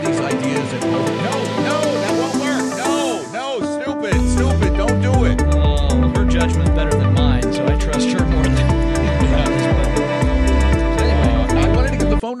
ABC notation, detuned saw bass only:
X:1
M:4/4
L:1/8
Q:1/4=118
K:Ephr
V:1 name="Detuned saw bass" clef=bass
z8 | z8 | E,,2 z G,,2 D,,3 | E,,2 z G,,2 z3 |
C,,2 z D,,2 z3 | C,,2 z D,,2 G,,,3 |]